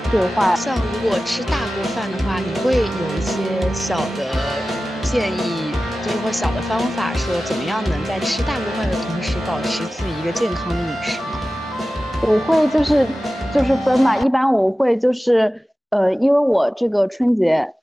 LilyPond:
<<
  \new Staff \with { instrumentName = "Harmonica" } { \time 4/4 \key d \minor \tempo 4 = 169 r1 | r1 | r1 | r1 |
r1 | r1 | r1 | r4 d''4 f''8 f''4 d''8~ |
d''4 c''4 c''8 d''4 r8 | r4 f''4 g''8 g''4 g''8 | }
  \new Staff \with { instrumentName = "Transistor combo organ" } { \time 4/4 \key d \minor <f' bes' d''>8 r8 <f' bes' d''>8 r8 <f' bes' d''>8 r8 <f' bes' d''>8 r8 | <g' c'' e''>8 r8 <g' c'' e''>8 r8 <g' c'' e''>8 r8 <g' c'' e''>8 <g' bes' d''>8~ | <g' bes' d''>8 r8 <g' bes' f''>8 r8 <g' bes' d''>8 r8 <g' bes' d''>8 r8 | <f' a' d''>8 r8 <f' a' f''>8 r8 <f' a' d''>8 r8 <f' a' d''>8 r8 |
<f' bes' d''>8 r8 <f' bes' d''>8 r8 <f' bes' d''>8 bes''8 <f' bes' d'' g''>8 f''8 | <g' c'' e''>8 r8 <g' c'' e''>8 r8 <g' c'' e''>8 r8 <g' c'' e''>8 <a' d'' f''>8~ | <a' d'' f''>8 r8 <a' d'' f''>8 r8 <a' d'' f''>8 r8 <a' d'' f''>8 r8 | r1 |
r1 | r1 | }
  \new Staff \with { instrumentName = "Overdriven electric guitar" } { \clef bass \time 4/4 \key d \minor <bes, f bes>1 | <c g c'>2.~ <c g c'>8 <g, d g>8~ | <g, d g>2.~ <g, d g>8 r8 | <d a d'>1 |
<bes, f bes>1 | <c g c'>2.~ <c g c'>8 <d a d'>8~ | <d a d'>2.~ <d a d'>8 r8 | <d f a d'>4 <d f a d'>8 <f a d'>8 <d f a d'>4 <d f a d'>8 <f a d'>8 |
<d f a d'>4 <d f a d'>8 <f a d'>8 <d f a d'>4 <d f a d'>8 <f a d'>8 | <g, d g bes d'>4 <g, d g bes d'>8 <g bes d'>8 <d g bes d'>4 <d g bes d'>8 <g bes d'>8 | }
  \new DrumStaff \with { instrumentName = "Drums" } \drummode { \time 4/4 <bd cymr>8 cymr8 <cymr sn>8 cymr8 <bd cymr>8 cymr8 <cymr sn>8 cymr8 | <cymc bd>8 cymr8 <cymr sn>8 cymr8 <bd cymr>8 cymr8 <cymr sn>8 <bd cymr>8 | cymr8 cymr16 bd16 <cymr sn>8 cymr8 <bd cymr>8 cymr8 <cymr sn>8 cymr8 | <cymc bd>8 cymr8 <cymr sn>8 cymr8 <bd cymr>8 cymr8 <cymr sn>8 cymr8 |
<bd cymr>8 cymr8 <cymr sn>8 cymr8 <bd cymr>8 cymr8 <cymr sn>8 cymr8 | <cymc bd>8 cymr8 <cymr sn>8 cymr8 <bd cymr>8 cymr8 <cymr sn>8 <bd cymr>8 | cymr8 cymr16 bd16 <cymr sn>8 cymr8 <bd cymr>8 cymr8 <cymr sn>8 cymr8 | <hho bd>4 <hho sn>8 bd8 <hho bd>4 <hho sn>8. bd16 |
<hho bd>4 <hho sn>8 bd8 <hho bd>4 <hho sn>8. bd16 | <hho bd>4 <hho sn>8 bd8 <hho bd>4 <hho sn>4 | }
>>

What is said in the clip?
对话像如果吃大锅饭的话，你会有一些小的建议，就是或小的方法，说怎么样能在吃大锅饭的同时保持自己一个健康的饮食吗？我会就是就是分吧，一般我会就是呃，因为我这个春节